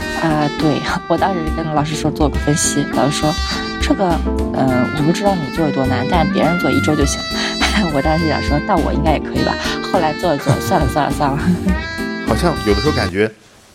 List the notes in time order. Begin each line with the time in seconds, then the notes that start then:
Already playing: A#3 D4 F4 G4
0.00 D#2 D#4, closed hi-hat
0.17 muted clean electric guitar stroke, snare
0.29 D#3 A#3 D4 F4 G4, closed hi-hat
0.40 A4
0.46 muted clean electric guitar stroke
0.58 A#1 G4, snare, closed hi-hat
0.74 muted upright bass stroke, muted clean electric guitar stroke
0.88 D#3 G4, muted clean electric guitar stroke, closed hi-hat
1.04 muted clean electric guitar stroke
1.17 D#2 A#3 D4 F4 G4, muted clean electric guitar stroke, closed hi-hat
1.33 D#3 A#3 D4 G4
1.46 D#3 A#3 D4 G4, kick, closed hi-hat
1.76 A#1 D#3 A#3 D4 G4, high tom
1.92 A#3 D4 F4 A4, muted clean electric guitar stroke
2.05 D#2, muted clean electric guitar stroke, mid tom
2.21 A#3 D4 G4, kick
2.34 F2 E3 A3 C4 E4 G4, kick, crash
2.51 muted clean electric guitar stroke
2.64 E3 F3 A3 C4 E4 G4, closed hi-hat
2.79 muted clean electric guitar stroke
2.92 C2 G4, snare, closed hi-hat
3.08 muted upright bass stroke, muted clean electric guitar stroke
3.22 F3, muted clean electric guitar stroke, open hi-hat
3.38 muted clean electric guitar stroke, kick
3.51 F2 A3 C4 E4 A4, muted clean electric guitar stroke, closed hi-hat
3.67 E3 A3 C4 G4
3.80 E3 F3 A3 C4 G4, kick, closed hi-hat
4.10 C2 E3 A3 C4 G4, snare, closed hi-hat
4.25 A3 C4 E4 A4, muted clean electric guitar stroke
4.38 G2 A3 B3 D4 F4, muted clean electric guitar stroke, kick, snare, closed hi-hat
4.54 B3 D4 G4, snare
4.68 G2 F4, closed hi-hat
4.84 muted clean electric guitar stroke, snare
4.97 F3 G3 A3 B3 D4 G4 A4, closed hi-hat
5.13 muted clean electric guitar stroke
5.26 D2, snare, closed hi-hat
5.42 muted clean electric guitar stroke, muted upright bass stroke, snare
5.55 G3 B4, muted clean electric guitar stroke, closed hi-hat
5.71 muted clean electric guitar stroke
5.84 G2 A3 B3 D4 G4, muted clean electric guitar stroke, closed hi-hat
6.00 F3 B3 D4 G4
6.13 F3 G3 B3 D4 G4 C5, kick, closed hi-hat
6.31 D5
6.43 D2 F3 B3 D4 G4 F5, snare, closed hi-hat
6.59 A3 B3 D4 F4, muted clean electric guitar stroke
6.72 G2, muted clean electric guitar stroke, open hi-hat
6.87 B3 D4 G4 D5
7.01 F2 E3 A3 C4 G4 E5, kick, closed hi-hat
7.17 muted clean electric guitar stroke, snare
7.30 E3 F3 A3 C4 E4 G4, closed hi-hat
7.46 muted clean electric guitar stroke
7.60 C2, snare, closed hi-hat
7.76 muted clean electric guitar stroke
7.89 F3 C5, muted clean electric guitar stroke, open hi-hat
8.04 muted clean electric guitar stroke, kick
8.17 F2 A3 C4 E4, muted clean electric guitar stroke, closed hi-hat
8.21 A4
8.34 E3 A3 C4 G4
8.48 E3 F3 A3 C4 G4, kick, closed hi-hat
8.77 C2 E3 A3 C4 G4, snare, closed hi-hat
8.92 A3 C4 E4 A4, muted clean electric guitar stroke
9.06 D#2 A#3 D4 F4 G4, muted clean electric guitar stroke, kick, closed hi-hat
9.22 A#3 D4 G4
9.35 D#2 D#4, closed hi-hat
9.51 muted clean electric guitar stroke
9.64 D#3 A#3 D4 F4 G4 A4, closed hi-hat
9.93 A#1 A4, snare, closed hi-hat
10.09 muted upright bass stroke, muted clean electric guitar stroke
10.22 D#3, muted clean electric guitar stroke, closed hi-hat
10.39 G4, muted clean electric guitar stroke
10.51 D#2 A#3 D4 F4 A#4, muted clean electric guitar stroke, closed hi-hat
10.68 D#3 A#3 D4 G4
10.81 D#3 A#3 D4 G4, kick, closed hi-hat
11.10 A#1 D#3 A#3 D4 G4, snare, closed hi-hat
11.26 A#3 D4 F4 G4, muted clean electric guitar stroke
11.39 G2, muted clean electric guitar stroke, open hi-hat
11.54 F2 A#3 D4 G4
11.68 F2 E3 A3 C4 E4 G4, kick, closed hi-hat
11.84 muted clean electric guitar stroke
11.98 E3 F3 A3 C4 E4 G4, closed hi-hat
12.13 muted clean electric guitar stroke
12.27 C2 G4, snare, closed hi-hat
12.43 muted clean electric guitar stroke, muted upright bass stroke, snare
12.56 F3, muted clean electric guitar stroke, open hi-hat
12.71 muted clean electric guitar stroke, kick
12.85 F2 A3 C4 E4 A4, muted clean electric guitar stroke, closed hi-hat
13.01 E3 A3 C4 G4, snare